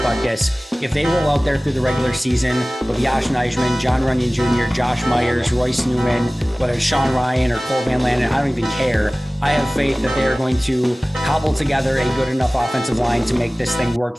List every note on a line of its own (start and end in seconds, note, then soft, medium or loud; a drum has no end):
0.00 0.26 A1 loud
0.00 0.25 C4 loud
0.00 0.25 E4 medium
0.00 0.25 G4 medium
0.00 0.25 A4 loud
0.10 open hi-hat medium
0.28 open hi-hat soft
0.41 kick loud
0.41 open hi-hat medium
0.47 open hi-hat medium
0.52 open hi-hat medium
0.60 open hi-hat soft
0.62 open hi-hat soft
0.68 snare loud
0.68 open hi-hat soft
0.73 open hi-hat medium
0.90 1.34 G1 loud
0.90 open hi-hat soft
1.04 1.25 C4 medium
1.04 1.25 E4 medium
1.04 1.25 G4 medium
1.04 1.25 B4 loud
1.04 open hi-hat medium
1.23 open hi-hat soft
1.36 1.52 A1 loud
1.36 kick loud
1.36 open hi-hat medium
1.54 2.15 G1 loud
1.54 open hi-hat soft
1.57 open hi-hat soft
1.60 open hi-hat soft
1.63 open hi-hat soft
1.67 cross-stick soft
1.67 open hi-hat soft
1.67 open hi-hat medium
1.71 open hi-hat soft
1.76 open hi-hat soft
1.81 open hi-hat soft
1.86 2.15 C4 medium
1.86 2.15 E4 medium
1.86 2.15 G4 medium
1.86 2.15 B4 medium
1.86 open hi-hat soft
1.98 snare loud
1.98 open hi-hat medium
2.17 open hi-hat soft
2.30 kick loud
2.30 open hi-hat medium
2.49 2.78 C4 loud
2.49 2.78 E4 medium
2.49 2.78 G4 medium
2.49 2.78 A4 loud
2.49 open hi-hat medium
2.62 open hi-hat medium
2.81 3.24 A1 loud
2.81 open hi-hat soft
2.94 open hi-hat medium
2.98 open hi-hat medium
3.03 open hi-hat medium
3.08 open hi-hat soft
3.13 open hi-hat soft
3.25 3.87 A1 loud
3.25 snare loud
3.25 open hi-hat medium
3.44 open hi-hat soft
3.56 3.78 C4 loud
3.56 3.78 E4 medium
3.56 3.78 G4 medium
3.56 3.78 B4 loud
3.56 open hi-hat medium
3.76 open hi-hat soft
3.88 4.04 A1 loud
3.88 kick loud
3.88 open hi-hat medium
4.07 4.68 G1 medium
4.07 open hi-hat soft
4.20 cross-stick soft
4.20 open hi-hat medium
4.39 4.67 C4 medium
4.39 4.67 E4 medium
4.39 4.67 G4 medium
4.39 4.67 B4 loud
4.39 open hi-hat medium
4.51 snare loud
4.51 open hi-hat medium
4.70 5.13 A1 loud
4.70 open hi-hat soft
4.84 open hi-hat medium
5.02 5.31 C4 loud
5.02 5.31 E4 medium
5.02 5.31 G4 medium
5.02 5.31 A4 loud
5.15 5.45 E2 loud
5.15 open hi-hat medium
5.46 5.76 A1 loud
5.46 kick loud
5.46 open hi-hat medium
5.66 open hi-hat soft
5.78 6.08 A1 loud
5.78 snare loud
5.78 open hi-hat medium
5.97 6.25 C4 medium
5.97 6.25 E4 medium
5.97 6.25 G4 medium
5.97 6.25 B4 medium
5.97 open hi-hat soft
6.10 6.39 A1 loud
6.10 open hi-hat medium
6.28 open hi-hat soft
6.41 6.57 A1 loud
6.41 kick loud
6.41 open hi-hat medium
6.60 7.20 G1 loud
6.60 open hi-hat soft
6.73 cross-stick soft
6.73 open hi-hat medium
6.91 7.20 C4 medium
6.91 7.20 E4 medium
6.91 7.20 G4 medium
6.91 7.20 B4 loud
6.91 open hi-hat medium
7.04 snare loud
7.04 open hi-hat medium
7.23 open hi-hat soft
7.36 kick loud
7.36 open hi-hat medium
7.55 7.83 C4 loud
7.55 7.83 E4 medium
7.55 7.83 G4 medium
7.55 7.83 A4 loud
7.55 open hi-hat medium
7.68 open hi-hat medium
7.87 8.29 A1 loud
7.87 open hi-hat soft
7.99 open hi-hat medium
8.19 open hi-hat soft
8.31 8.92 A1 loud
8.31 snare loud
8.31 open hi-hat medium
8.62 8.83 C4 loud
8.62 8.83 E4 medium
8.62 8.83 G4 medium
8.62 8.83 B4 loud
8.62 open hi-hat medium
8.81 open hi-hat medium
8.94 9.10 A1 loud
8.94 kick loud
8.94 open hi-hat medium
9.12 9.73 G1 loud
9.12 open hi-hat soft
9.26 cross-stick soft
9.45 9.73 C4 medium
9.45 9.73 E4 medium
9.45 9.73 G4 medium
9.45 9.73 B4 loud
9.45 open hi-hat medium
9.57 snare loud
9.57 open hi-hat medium
9.76 10.36 A1 loud
9.76 open hi-hat soft
9.89 open hi-hat medium
10.07 10.35 C4 loud
10.07 10.35 E4 medium
10.07 10.36 G4 medium
10.07 10.35 A4 loud
10.07 open hi-hat medium
10.20 open hi-hat medium
10.39 open hi-hat soft
10.52 kick loud
10.52 open hi-hat medium
10.72 open hi-hat soft
10.84 snare loud
10.84 open hi-hat medium
11.02 11.45 G1 loud
11.02 open hi-hat soft
11.15 11.36 C4 medium
11.15 11.36 E4 medium
11.15 11.36 G4 medium
11.15 11.36 B4 loud
11.15 open hi-hat medium
11.33 open hi-hat soft
11.46 11.62 A1 loud
11.46 kick loud
11.46 open hi-hat medium
11.65 12.26 G1 loud
11.65 open hi-hat soft
11.78 cross-stick soft
11.78 open hi-hat medium
11.96 12.25 C4 medium
11.96 12.25 E4 medium
11.96 12.25 G4 medium
11.96 12.25 B4 loud
11.96 open hi-hat medium
12.09 snare loud
12.09 open hi-hat medium
12.29 open hi-hat soft
12.41 kick loud
12.41 open hi-hat medium
12.59 12.88 C4 loud
12.59 12.88 E4 medium
12.59 12.88 G4 medium
12.59 12.88 A4 loud
12.59 open hi-hat soft
12.74 open hi-hat medium
12.92 13.34 A1 loud
12.92 open hi-hat soft
13.04 open hi-hat medium
13.23 open hi-hat soft
13.36 13.96 A1 medium
13.36 snare loud
13.36 open hi-hat medium
13.54 open hi-hat soft
13.67 13.88 C4 loud
13.67 13.88 E4 medium
13.67 13.88 G4 medium
13.67 13.88 B4 loud
13.67 open hi-hat medium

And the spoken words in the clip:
Butkus. If they roll out there through the regular season with Yosh Nijman, Jon Runyan Jr., Josh Myers, Royce Newman, whether it's Sean Rhyan or Cole Van Lanen, I don't even care. I have faith that they are going to cobble together a good enough offensive line to make this thing work